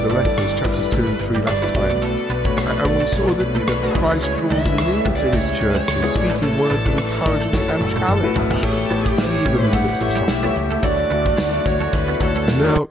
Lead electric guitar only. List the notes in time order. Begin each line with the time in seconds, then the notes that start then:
0.11 D5
0.66 B4
1.48 D5
2.03 A4
2.30 B4
2.86 D5
3.13 C#5
3.40 B4
4.24 C#5
4.52 E5
5.16 D5
5.34 C#5
5.71 C#5
6.26 B4
6.44 A4
7.28 A4
8.64 A4
9.08 G4
9.19 C#5
9.63 B4
9.73 F#5
10.01 E5
10.84 D5
11.66 C#5
11.94 B4
12.21 A4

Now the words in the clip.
the letters, chapters 2 and 3 last time. And we saw, didn't we, that Christ draws near to his churches, speaking words of encouragement and challenge even in the midst of suffering. And now,